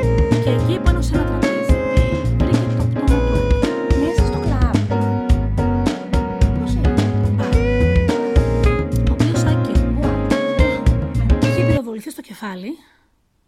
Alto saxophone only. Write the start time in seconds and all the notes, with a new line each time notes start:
0.03 A#4
1.43 C#5
1.70 C5
3.10 B4
3.65 A#4
4.19 G#4
7.55 B4
8.08 A#4
8.66 G#4
10.32 C#5
10.60 C5
11.45 C#5